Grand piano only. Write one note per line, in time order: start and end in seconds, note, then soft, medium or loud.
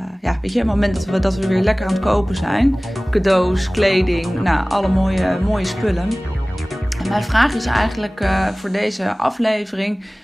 1.08 1.19 A#3 medium
1.08 1.19 F#4 medium
1.08 1.19 D#5 loud
1.43 1.61 A#3 medium
1.43 1.61 F#4 medium
1.43 1.61 D#5 medium
1.89 2.00 A#3 medium
1.89 2.00 F#4 medium
1.89 2.00 D#5 medium
2.02 2.13 A#3 medium
2.02 2.13 F#4 medium
2.02 2.13 F#5 medium
2.96 3.06 A#3 medium
2.96 3.06 F#4 medium
2.96 3.06 D#5 loud
3.30 3.49 A#3 medium
3.30 3.49 F#4 medium
3.30 3.49 D#5 medium
3.77 3.87 A#3 medium
3.77 3.87 F#4 medium
3.77 3.87 D#5 medium
3.89 4.00 A#3 medium
3.89 4.00 F#4 medium
3.89 4.00 F#5 medium
4.83 4.94 A#3 medium
4.83 4.94 F#4 medium
4.83 4.94 D#5 loud
5.17 5.36 A#3 medium
5.17 5.36 F#4 medium
5.17 5.36 D#5 medium
5.64 5.75 A#3 medium
5.64 5.75 F#4 medium
5.64 5.75 D#5 medium
5.77 5.88 A#3 medium
5.77 5.88 F#4 medium
5.77 5.88 F#5 medium
6.71 6.81 A#3 medium
6.71 6.81 F#4 medium
6.71 6.81 D#5 loud
7.05 7.17 A#3 medium
7.05 7.17 F#4 medium
7.05 7.17 D#5 medium
7.52 7.71 A#3 medium
7.52 7.71 F#4 medium
7.52 7.71 F#5 medium
7.75 7.89 A#3 medium
7.75 7.89 F#4 medium
7.75 7.89 D#5 medium
8.22 8.40 A#3 medium
8.22 8.40 F#4 medium
8.22 8.40 D#5 medium